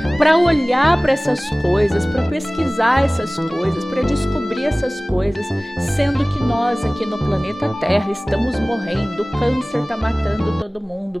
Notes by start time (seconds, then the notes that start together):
0.04 D2 F#3 D4 E4 C5 B5
0.10 G3
0.32 C6
0.45 C2
0.84 D2 A5
1.10 D3
1.25 D3
1.39 A5
1.52 D2
1.64 D2
1.89 E2 F#3 D4 E4 A4 F#5
2.17 E2 E5
2.45 E5
2.58 F2
2.96 E2
3.23 E3
3.38 E3
3.51 D5
3.64 E2
3.76 F#3 D4 E4 B4
4.02 G1 G3 C4 F4 A4 E5
4.57 G5
4.71 A1
5.09 G1
5.35 G2 A5
5.50 G2
5.77 F2
5.88 G1 G5
6.14 G1 D5
6.40 A1 G3 B3 D4 A4
6.83 D2
7.21 D2
7.47 A2
7.62 A2
7.74 A5
7.89 F2
8.00 G5
8.27 C#2 A5
8.53 D2 G3 D4 E4 C5 G5
8.94 C2 E5
9.33 D2 C5
9.60 D3 D5
9.75 D3
10.01 D2 E5
10.13 D2
10.39 E2 F#3 D4 E4 A4 C#5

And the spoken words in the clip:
para olhar para essas coisas, para pesquisar essas coisas, para descobrir essas coisas, sendo que nós aqui no planeta Terra estamos morrendo, o câncer está matando todo mundo.